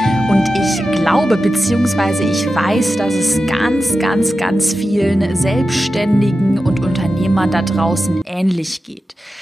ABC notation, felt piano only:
X:1
M:3/4
L:1/8
Q:1/4=110
K:Cdor
V:1 name="Felt piano"
C,, [Ed] [G,Ed] [Ed] [G,Ed] [Ed] | G,, [D=B] [A,DB] [DB] [A,DB] [DB] | E,, [EB] [G,EB] [EB] [G,EB] [EB] | (3F,, F, C, (3F, C F, (3C, F, C |
(3C,, G, G,, (3G, E G, (3G,, G, E |]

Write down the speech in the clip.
Und ich glaube, beziehungsweise ich weiß, dass es ganz, ganz, ganz vielen Selbstständigen und Unternehmern da draußen ähnlich geht.